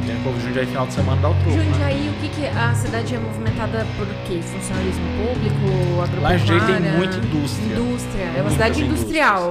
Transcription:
Already playing: fingered electric bass B1, distorted electric guitar B2 F#3 B3
0.02 crash
0.64 crash
0.96 fingered electric bass F#1, distorted electric guitar F#2 C#3 F#3, snare, crash
1.59 crash
1.91 fingered electric bass C#1, distorted electric guitar C#2 G#2 C#3, kick, crash
2.52 fingered electric bass C#1, distorted electric guitar C#2 G#2, crash
2.84 fingered electric bass C#1, distorted electric guitar C#2 G#2, snare, crash
3.46 fingered electric bass B1, distorted electric guitar B2 F#3 B3, kick, crash
3.80 crash
4.41 crash
4.72 fingered electric bass E1, distorted electric guitar E2 B2 E3, snare, crash
5.34 fingered electric bass C#1, distorted electric guitar C#2 G#2 C#3, kick, crash
5.67 fingered electric bass C#1, distorted electric guitar C#2 G#2 C#3, kick, crash
6.28 fingered electric bass C#1, distorted electric guitar C#2 G#2, crash
6.60 fingered electric bass C#1, distorted electric guitar C#2 G#2, snare, crash
7.22 fingered electric bass B1, distorted electric guitar B2 F#3 B3, kick, crash
7.54 crash
8.16 crash
8.47 fingered electric bass E1, distorted electric guitar E2 B2 E3, snare, crash

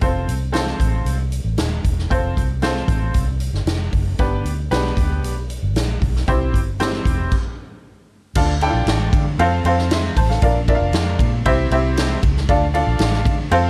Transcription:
0.01 fingered electric bass F1, upright piano C4 F4 A4 C5, kick, closed hi-hat
0.27 fingered electric bass C2, closed hi-hat
0.52 upright piano C4 F4 A4 C5, snare, closed hi-hat
0.67 snare
0.80 fingered electric bass A1, kick, closed hi-hat
1.05 fingered electric bass C2, closed hi-hat
1.32 closed hi-hat
1.44 fingered electric bass A1
1.58 fingered electric bass D#1, snare, closed hi-hat
1.84 fingered electric bass E1, kick, closed hi-hat
1.99 snare
2.10 fingered electric bass F1, upright piano C4 F4 A4 C5, kick, closed hi-hat
2.37 fingered electric bass C2, kick, closed hi-hat
2.62 upright piano C4 F4 A4 C5, snare, closed hi-hat
2.76 snare
2.88 fingered electric bass A1, kick, closed hi-hat
3.14 fingered electric bass C2, kick, closed hi-hat
3.40 closed hi-hat
3.53 fingered electric bass G1, snare
3.66 fingered electric bass F1, snare, closed hi-hat
3.93 fingered electric bass F#1, kick, open hi-hat
4.19 fingered electric bass G1, upright piano B3 D4 G4 B4, kick, closed hi-hat
4.44 fingered electric bass D2, closed hi-hat
4.71 fingered electric bass B1, upright piano B3 D4 G4 B4, snare, closed hi-hat
4.85 snare
4.97 fingered electric bass D2, kick, closed hi-hat
5.23 fingered electric bass B1, closed hi-hat
5.50 closed hi-hat
5.63 fingered electric bass G1
5.75 fingered electric bass A#1, snare, closed hi-hat
6.02 fingered electric bass B1, kick, open hi-hat
6.16 snare
6.28 fingered electric bass C2, upright piano C4 E4 G4 C5, kick, closed hi-hat
6.54 fingered electric bass G1, kick, closed hi-hat
6.80 upright piano C4 E4 G4 C5, snare, closed hi-hat
6.93 snare
7.05 fingered electric bass E1, kick, closed hi-hat
7.32 kick, crash
8.35 fingered electric bass D2, upright piano D4 F4 A4 D5 F5, kick, crash
8.61 upright piano D4 E4 A4 D5 G5, ride
8.69 upright piano F4
8.73 fingered electric bass A#1
8.86 fingered electric bass A1, snare, ride
9.12 fingered electric bass D3, kick, ride
9.39 fingered electric bass F2, upright piano C4 F4 A4 C5 F5, ride
9.64 fingered electric bass F2, upright piano C4 F4 A4 C5 F5, ride
9.78 snare
9.91 upright piano E5 C6, snare, ride
10.16 fingered electric bass A1, upright piano C5 A5, kick, open hi-hat, ride
10.30 upright piano A4 F5, snare
10.42 fingered electric bass A#1, upright piano D4 F4 A#4 D5 F5, kick, hi-hat pedal, ride
10.68 upright piano D4 F4 A#4 D5 E5, kick, ride
10.75 upright piano F5
10.80 fingered electric bass F1
10.93 fingered electric bass F2, snare, ride
11.19 fingered electric bass A#2, kick, ride
11.45 fingered electric bass C2, upright piano C4 E4 G4 C5 E5, kick, ride
11.71 fingered electric bass C2, upright piano C4 E4 G4 C5 E5, ride
11.97 snare, ride
12.23 fingered electric bass C#2, kick, ride
12.37 snare
12.49 fingered electric bass D2, upright piano D4 F4 A4 D5 F5, kick, ride
12.74 upright piano D4 F4 A4 D5 F5, ride
12.87 fingered electric bass A#1
12.99 fingered electric bass A1, snare, ride
13.13 snare
13.25 fingered electric bass D3, kick, ride
13.51 fingered electric bass F2, upright piano C4 F4 A4 C5 F5, ride

